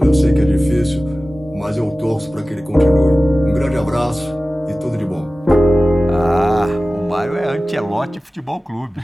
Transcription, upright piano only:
0.01 2.71 D#3 medium
0.01 2.72 C4 medium
0.01 2.72 D4 medium
0.01 2.73 A#4 medium
2.74 5.44 D#3 medium
2.74 5.44 C4 medium
2.74 5.45 D4 medium
2.74 5.46 A#4 medium
5.47 8.17 F3 medium
5.47 8.17 C4 medium
5.47 8.17 D#4 medium
5.47 8.17 G#4 medium

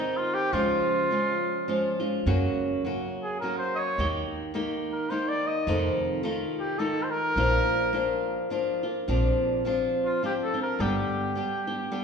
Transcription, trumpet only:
0.00 0.19 D#4 medium
0.17 0.36 F4 medium
0.34 0.55 G4 medium
0.53 2.00 F4 medium
3.23 3.40 G#4 medium
3.40 3.58 A#4 medium
3.58 3.77 C5 medium
3.75 4.08 C#5 medium
3.75 3.79 D#5 medium
4.92 5.11 A#4 medium
5.10 5.30 C5 medium
5.28 5.49 D5 medium
5.47 5.77 D#5 medium
6.60 6.80 G4 medium
6.79 7.05 A4 medium
7.03 7.12 C5 medium
7.11 8.51 A#4 medium
10.05 10.22 F4 medium
10.25 10.33 G4 medium
10.44 10.61 A4 medium
10.62 10.82 A#4 medium
10.81 12.03 G4 medium

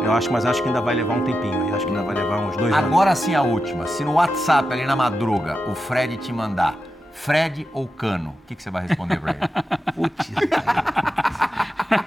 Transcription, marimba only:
0.00 0.11 D#4 medium
0.05 0.32 F4 medium
0.47 0.75 G#4 medium
0.89 1.17 D#4 medium
1.11 1.38 C4 medium
1.53 1.80 D#4 medium
1.74 2.01 F4 medium
2.16 2.43 G#4 medium
2.58 2.86 D#4 medium
2.80 3.07 C4 medium
3.22 3.49 D#4 medium
3.43 3.70 F4 medium
3.85 4.12 G#4 medium
4.28 4.55 D#4 medium
4.49 4.76 C4 medium
4.91 5.18 D#4 medium
5.54 5.82 G#4 medium
5.97 6.24 D#4 medium
6.18 6.45 C4 medium
6.60 6.87 D#4 medium
7.23 7.50 G#4 medium
7.65 7.93 D#4 medium
7.86 8.14 C4 medium
8.28 8.56 D#4 medium
8.92 9.20 G#4 medium
9.34 9.62 D#4 medium
9.56 9.83 C4 medium
9.98 10.25 D#4 medium
10.61 10.89 G#4 medium

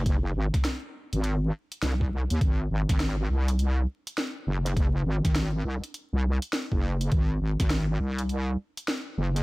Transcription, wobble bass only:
0.00 0.34 F#1 loud
0.35 0.51 G#1 loud
1.13 1.51 G#1 loud
1.82 2.27 C2 loud
2.31 2.40 D#2 loud
2.41 2.69 G#1 loud
2.71 2.86 G#1 medium
2.89 3.28 G#1 loud
3.29 3.86 C2 loud
4.47 5.04 F#1 loud
5.06 5.21 G#1 loud
5.25 5.63 G#1 loud
5.65 5.80 C2 loud
6.13 6.39 C2 loud
6.72 7.10 F#1 loud
7.12 7.39 G#1 loud
7.41 7.57 G#1 loud
7.60 7.98 G#1 loud
8.00 8.57 C2 loud
9.18 9.43 F#1 loud

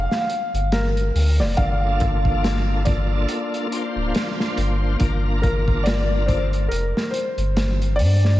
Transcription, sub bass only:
0.54 1.11 G1 medium
1.15 1.41 D2 medium
1.40 1.55 F1 medium
1.58 3.26 G1 loud
3.96 4.12 D1 medium
4.57 4.96 G1 medium
5.01 6.68 G1 medium
6.71 6.93 F1 medium
7.37 8.01 G1 medium
7.99 8.38 G2 medium

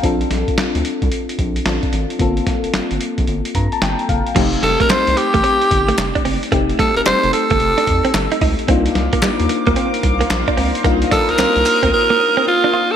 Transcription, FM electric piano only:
0.03 1.62 C4 medium
0.03 1.62 D4 medium
0.03 1.63 F4 medium
0.03 1.63 A4 medium
1.65 2.19 C4 medium
1.65 2.20 D4 medium
1.65 2.19 F4 medium
1.65 2.20 A4 medium
2.19 4.31 A#3 medium
2.19 4.32 C4 medium
2.19 4.32 F4 medium
2.19 4.33 A4 medium
3.55 3.71 A#5 medium
3.73 3.81 A5 medium
3.82 4.07 G5 medium
4.09 4.34 F5 medium
4.35 6.48 A3 medium
4.35 6.48 C4 medium
4.35 6.48 D#4 medium
4.35 6.49 G4 medium
6.52 8.64 A3 medium
6.52 8.64 C4 medium
6.52 8.65 D#4 medium
6.52 8.65 G4 medium
8.68 10.80 A#3 medium
8.68 10.81 D4 medium
8.68 10.81 D#4 medium
8.68 10.81 F4 medium
10.84 12.95 A#3 medium
10.84 12.95 D4 medium
10.84 12.95 D#4 medium
10.84 12.95 F4 medium

